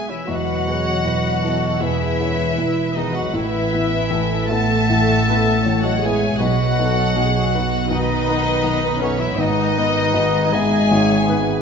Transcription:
Already playing: B1 B3 F#4 G#4 B4 E5
0.09 E3 E4 C#5 E5
0.27 E1 E2 F#3 F#4 B4 D#5 F#5
0.67 B3 G#4 B4 C#5
1.04 E1 E2 B4
1.43 B3 E4 A4 B4
1.80 E1 E2 E3 E4 G#4 B4 E5
2.20 B3 G#4 B4 C#5
2.58 E1 E2 B4
2.95 D#3 B3 D#4 G#4 B4 D#5
3.12 F#3 F#4 D#5 F#5
3.32 A1 A2 E3 E4 B4 E5
3.72 B3 E4 B4
4.10 A1 A2 A4
4.49 A3 B3 E4 A4 B4 E5 F#5 A5
4.90 A1 A2
5.29 B3 E4 B4
5.66 A1 A2 C#5
5.82 F#3 F#4 D#5 F#5
6.01 G#3 B3 E4 G#4 E5 G#5
6.05 B4
6.39 B1 B2 F#3 F#4 B4 D#5 F#5
6.78 B3 D#4 A4 B4
7.16 B1 B2 G#4
7.54 B3 D#4 F#4 B4
7.89 B1 B2 D#3 D#4 B4 D#5
8.28 B3 D#4 B4
8.64 B1 B2
8.99 C#3 B3 C#4 D#4 A4 B4 C#5
9.19 E3 E4 C#5 E5
9.37 G#1 G#2 D#3 D#4 B4 D#5
9.78 B3 D#4 B4
10.14 G#1 G#2
10.52 D#3 G#3 B3 G#4 B4 E5 G#5
10.91 G#1 G#2 C#5
11.28 D#3 B3 B4

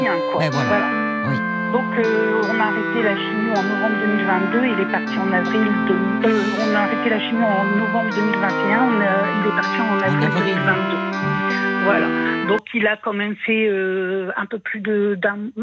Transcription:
Already playing: D3 C5
0.50 D3 B3 D5, tambourine
0.91 A3
1.27 F3 A3 C5
2.02 E3 G3 B4, tambourine
2.42 tambourine
2.80 G3
3.00 G4
3.18 A4
3.55 D3 B3 G4, tambourine
3.94 A3
4.30 A3 F4
4.51 E4
4.68 F4
4.88 A4
5.06 C3 G4, tambourine
5.45 tambourine
6.20 A4
6.57 D3 B3 D5, tambourine
7.35 F3 A3 C5
8.10 D#3 A#3 A#4, tambourine
8.49 C4, tambourine
8.87 F3 D4
9.06 G4
9.23 A4
9.43 F4
9.61 G3 G4, tambourine
10.19 B4
10.35 E4 A4
10.56 G4
10.74 F4
11.12 D4 G4, tambourine
11.49 B3, tambourine
11.87 E3
12.26 A4
12.45 C5

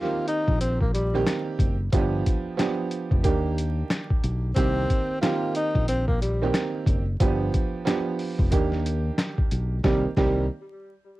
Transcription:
Already playing: D#3 A#3 C4 F4 G4
0.28 D#4, closed hi-hat
0.48 A#1, kick
0.60 C4, closed hi-hat
0.81 A#3, kick
0.94 G3, closed hi-hat
1.14 D#3 A#3 C4 G4
1.26 cross-stick, snare, closed hi-hat
1.59 F#1, kick, closed hi-hat
1.92 G1 F3 B3 D4 G4, kick, closed hi-hat
2.26 kick, closed hi-hat
2.57 F3 B3 D4 G4, cross-stick, snare, closed hi-hat
2.91 closed hi-hat
3.11 F1, kick
3.23 D#2 D#3 A#3 D4 G4, kick, closed hi-hat
3.58 closed hi-hat
3.90 cross-stick, snare, closed hi-hat
4.10 kick
4.24 B1, closed hi-hat
4.56 C2 D#3 A#3 C4 G4, kick, closed hi-hat
4.90 kick, closed hi-hat
5.21 D#3 A#3 C4 F4 G4, cross-stick, snare, closed hi-hat
5.55 D#4, closed hi-hat
5.75 A#1, kick
5.88 C4, closed hi-hat
6.08 A#3, kick
6.21 G3, closed hi-hat
6.42 D#3 A#3 C4 G4
6.54 cross-stick, snare, closed hi-hat
6.86 F#1, kick, closed hi-hat
7.20 G1 F3 B3 D4 G4, kick, closed hi-hat
7.54 kick, closed hi-hat
7.85 F3 B3 D4 G4, cross-stick, snare, closed hi-hat
8.19 open hi-hat
8.39 F1, kick
8.51 D#2 D#3 A#3 D4 G4, kick, closed hi-hat
8.72 snare
8.86 closed hi-hat
9.18 cross-stick, snare, closed hi-hat
9.38 kick
9.51 B1, closed hi-hat
9.84 C2 D#3 G3 A#3 C4 G4, kick, snare
10.16 C2 D#3 G3 A#3 C4 G4, kick, snare

